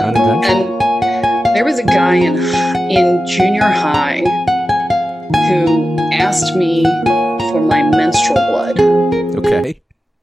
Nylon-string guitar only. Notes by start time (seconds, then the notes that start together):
Already playing: F#5
0.15 G#5
0.49 A#5
0.80 G#5
1.02 F#5
1.23 G#5
1.45 F5
1.88 G#5
2.21 A#5
2.53 G#5
2.75 F#5
2.96 F5
3.40 F#5
3.61 G#5
3.94 A#5
4.25 G#5
4.48 F#5
4.69 G#5
4.90 F5
5.34 G#5
5.67 A#5
5.98 G#5
6.20 F#5
6.42 F5
6.85 F#5
7.06 G#5
7.40 A#5
7.71 G#5
7.93 F#5
8.14 G#5
8.36 F5
8.79 G#4
9.12 A#4
9.44 G#4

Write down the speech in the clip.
unintentional. And there was a guy in in junior high who asked me for my menstrual blood. okay.